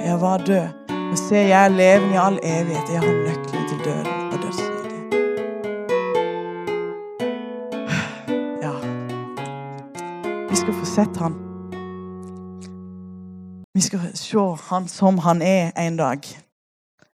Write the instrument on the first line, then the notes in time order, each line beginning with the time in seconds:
nylon-string guitar
Already playing: A3 D4
0.39 C#4
0.89 F#3 D4
1.42 G#3 E4
1.69 F#3
1.95 E3 F#4
2.49 D3
2.74 C#3 A4
3.02 B2 G#4
3.28 C#3
3.53 D3 F#4
3.79 E3
4.05 F3 F4
4.31 F#3
4.58 G#3 F#4
4.84 A3
5.11 B3 G#4
5.37 A3
5.64 G#3
5.89 F#3 B4
6.15 F3 A4
6.67 G#4
7.20 A3 B3
7.72 A3 C#4
8.28 B3 D4
8.82 B2
9.09 F#4
9.37 C#3 C#4
9.95 F3
10.23 G#3 F4
10.48 F#2 F#3 A3
10.53 F4
11.72 F#4